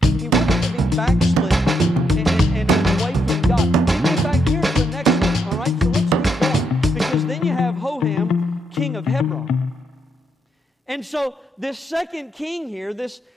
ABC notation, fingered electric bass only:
X:1
M:4/4
L:1/16
Q:"Swing 16ths" 1/4=101
K:Fdor
V:1 name="Fingered electric bass" clef=bass
C,, z B,,,2 z C,, z B,,, F,, z C,, z F,3 F,, | C,,2 G,,2 z C,, z C,, F,,3 F,2 F,, z2 | z16 | z16 |
z16 |]